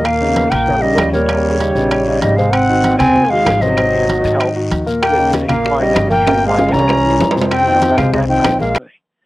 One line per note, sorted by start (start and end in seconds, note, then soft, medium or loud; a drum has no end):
0.00 0.46 D#2 medium
0.00 0.15 A#2 medium
0.00 0.15 A#3 medium
0.00 0.15 A#4 medium
0.05 0.51 A#3 medium
0.05 0.52 F5 loud
0.05 high conga soft
0.05 high timbale medium
0.05 long guiro medium
0.05 claves medium
0.21 0.46 C#3 medium
0.21 0.46 C#4 medium
0.21 0.47 D#4 medium
0.21 high conga soft
0.36 high conga loud
0.36 high timbale medium
0.36 short guiro medium
0.50 0.95 A#1 medium
0.50 0.77 A#2 medium
0.50 0.82 A#3 medium
0.50 0.78 A#3 medium
0.50 0.78 A#4 medium
0.50 0.83 G5 medium
0.50 high conga soft
0.50 low conga medium
0.50 high timbale medium
0.50 short guiro medium
0.50 claves medium
0.66 high conga soft
0.66 low conga medium
0.66 long guiro medium
0.81 1.08 C#3 medium
0.81 1.11 G3 medium
0.81 1.08 C#4 medium
0.81 1.09 D#4 medium
0.81 1.12 D#5 loud
0.81 high conga soft
0.97 1.70 D#2 loud
0.97 high conga medium
0.97 high timbale loud
0.97 low timbale medium
0.97 short guiro medium
0.97 claves medium
1.12 1.26 A#2 medium
1.12 2.21 G3 medium
1.12 1.27 A#3 medium
1.12 1.27 A#4 medium
1.12 2.22 C#5 medium
1.12 high conga medium
1.12 short guiro medium
1.29 1.55 A#2 medium
1.29 1.55 A#3 medium
1.29 1.55 A#4 medium
1.29 high conga soft
1.29 high timbale medium
1.29 long guiro medium
1.29 claves medium
1.45 high conga soft
1.60 1.73 C#3 medium
1.60 1.73 C#4 medium
1.60 1.73 D#4 medium
1.60 high conga medium
1.60 high timbale medium
1.60 short guiro medium
1.75 2.19 A#1 medium
1.75 2.01 C#3 medium
1.75 2.01 C#4 medium
1.75 2.02 D#4 medium
1.75 high conga soft
1.75 short guiro medium
1.91 high conga soft
1.91 high timbale loud
1.91 long guiro medium
1.91 claves medium
2.07 2.33 C#3 medium
2.07 2.33 C#4 medium
2.07 2.33 D#4 medium
2.07 high conga soft
2.20 2.94 G#1 loud
2.20 2.38 G3 medium
2.20 2.38 D#5 medium
2.20 high conga medium
2.20 high timbale medium
2.20 short guiro medium
2.36 2.64 C3 medium
2.36 2.53 G#3 medium
2.36 2.64 C4 medium
2.36 2.64 C5 medium
2.36 2.53 F5 medium
2.36 short guiro medium
2.52 2.98 C4 medium
2.52 2.99 F#5 loud
2.52 high conga soft
2.52 high timbale loud
2.52 long guiro medium
2.52 claves medium
2.69 2.95 D#3 medium
2.69 2.95 D#4 medium
2.69 2.95 F#4 medium
2.69 high conga soft
2.84 high conga loud
2.84 high timbale medium
2.84 short guiro medium
2.99 3.44 D#2 medium
2.99 3.26 C3 medium
2.99 3.30 C4 loud
2.99 3.26 C4 medium
2.99 3.26 C5 medium
2.99 3.32 G#5 loud
2.99 high conga soft
2.99 low conga medium
2.99 high timbale medium
2.99 short guiro medium
2.99 claves medium
3.16 high conga soft
3.16 low conga medium
3.16 long guiro medium
3.29 3.56 D#3 medium
3.29 3.64 G#3 medium
3.29 3.57 D#4 medium
3.29 3.57 F#4 medium
3.29 3.63 F5 loud
3.29 high conga soft
3.46 4.19 G#1 loud
3.46 high conga medium
3.46 high timbale loud
3.46 low timbale medium
3.46 short guiro medium
3.46 claves medium
3.62 3.75 C3 medium
3.62 4.60 F#3 medium
3.62 3.75 C4 medium
3.62 3.75 C5 medium
3.62 4.59 D#5 loud
3.62 high conga medium
3.62 short guiro medium
3.77 4.03 C3 medium
3.77 4.03 C4 medium
3.77 4.04 C5 medium
3.77 high conga soft
3.77 high timbale loud
3.77 long guiro medium
3.77 claves medium
3.94 high conga soft
4.08 4.21 D#3 medium
4.08 4.22 D#4 medium
4.08 4.22 F#4 medium
4.08 high conga medium
4.08 high timbale medium
4.08 short guiro medium
4.24 4.68 G#2 medium
4.24 4.50 D#3 medium
4.24 4.50 D#4 medium
4.24 4.50 F#4 medium
4.24 high conga soft
4.24 short guiro medium
4.40 high conga soft
4.40 high timbale loud
4.40 long guiro medium
4.40 claves medium
4.55 4.81 D#3 medium
4.55 4.81 D#4 medium
4.55 4.81 F#4 medium
4.55 high conga soft
4.71 5.43 D#2 loud
4.71 high conga medium
4.71 high timbale medium
4.71 short guiro medium
4.86 5.12 A#2 medium
4.86 5.12 A#3 medium
4.86 5.12 A#4 medium
4.86 short guiro medium
5.02 5.31 A#3 medium
5.02 5.31 G5 medium
5.02 high bongo medium
5.02 high conga soft
5.02 high timbale loud
5.02 long guiro medium
5.02 claves medium
5.17 5.43 C#3 medium
5.17 5.43 C#4 medium
5.17 5.43 D#4 medium
5.17 high bongo soft
5.17 high conga soft
5.33 high bongo medium
5.33 high conga medium
5.33 high timbale medium
5.33 short guiro medium
5.48 5.92 A#1 medium
5.48 5.74 A#2 medium
5.48 5.78 A#3 medium
5.48 5.74 A#3 medium
5.48 5.75 A#4 medium
5.48 5.78 F5 medium
5.48 high bongo soft
5.48 high conga soft
5.48 low conga medium
5.48 high timbale medium
5.48 short guiro medium
5.48 claves medium
5.64 high bongo medium
5.64 high conga soft
5.64 long guiro medium
5.79 6.06 C#3 medium
5.79 6.09 G3 medium
5.79 6.06 C#4 medium
5.79 6.06 D#4 medium
5.79 6.09 D#5 loud
5.79 high conga soft
5.95 6.68 G1 loud
5.95 high bongo medium
5.95 low bongo medium
5.95 high conga medium
5.95 high timbale loud
5.95 short guiro medium
5.95 claves medium
6.10 6.24 A#2 medium
6.10 6.44 A#3 medium
6.10 6.24 A#3 medium
6.10 6.24 A#4 medium
6.10 6.45 G5 loud
6.10 high bongo soft
6.10 high conga medium
6.10 short guiro medium
6.26 6.52 A#2 medium
6.26 6.52 A#3 medium
6.26 6.52 A#4 medium
6.26 high bongo medium
6.26 high conga soft
6.26 high timbale loud
6.26 long guiro medium
6.26 claves medium
6.38 high conga soft
6.38 high timbale medium
6.44 6.73 G#3 medium
6.44 6.74 F5 loud
6.44 high bongo soft
6.57 6.71 C#3 medium
6.57 6.71 C#4 medium
6.57 6.71 F4 medium
6.57 high bongo medium
6.57 high conga medium
6.57 high timbale medium
6.57 short guiro medium
6.68 7.35 C#4 medium
6.68 7.35 A#5 loud
6.68 low timbale medium
6.73 7.17 C2 loud
6.73 6.99 E3 medium
6.73 6.99 E4 medium
6.73 7.00 G4 medium
6.73 high bongo soft
6.73 high conga soft
6.73 short guiro medium
6.79 high timbale medium
6.88 high bongo medium
6.88 low timbale loud
6.88 long guiro medium
6.88 claves medium
7.04 7.30 E3 medium
7.04 7.30 E4 medium
7.04 7.30 G4 medium
7.04 high bongo soft
7.04 high conga soft
7.10 low timbale medium
7.20 7.92 F2 medium
7.20 high bongo medium
7.20 low bongo loud
7.20 high conga medium
7.20 low timbale medium
7.20 short guiro medium
7.31 low timbale loud
7.36 7.62 C3 medium
7.36 7.62 C4 medium
7.36 7.62 C5 medium
7.36 short guiro medium
7.42 low timbale loud
7.50 7.99 C4 loud
7.50 7.99 G5 loud
7.50 high bongo medium
7.50 high conga soft
7.50 high timbale loud
7.50 long guiro medium
7.50 claves medium
7.66 7.93 D#3 medium
7.66 7.93 D#4 medium
7.66 7.93 F4 medium
7.66 high bongo soft
7.66 high conga soft
7.82 high bongo medium
7.82 high conga loud
7.82 high timbale medium
7.82 short guiro medium
7.97 8.41 C2 medium
7.97 8.23 C3 medium
7.97 8.12 G#3 medium
7.97 8.23 C4 medium
7.97 8.24 C5 medium
7.97 8.13 F5 medium
7.97 high bongo soft
7.97 high conga soft
7.97 low conga medium
7.97 high timbale medium
7.97 short guiro medium
7.97 claves medium
8.13 8.20 G#3 medium
8.13 8.20 D#5 loud
8.13 high bongo medium
8.13 high conga soft
8.13 low conga medium
8.13 long guiro medium
8.29 8.54 D#3 medium
8.29 8.58 C4 medium
8.29 8.54 D#4 medium
8.29 8.55 F4 medium
8.29 8.58 G5 loud
8.29 high conga soft
8.44 8.78 A#1 loud
8.44 high bongo medium
8.44 low bongo medium
8.44 high conga medium
8.44 high timbale loud
8.44 low timbale medium
8.44 short guiro medium
8.44 claves medium
8.60 8.73 A#2 medium
8.60 8.78 G#3 medium
8.60 8.73 A#3 medium
8.60 8.74 A#4 medium
8.60 8.78 F5 medium
8.60 high bongo soft
8.60 high conga medium
8.60 short guiro medium
8.75 high bongo medium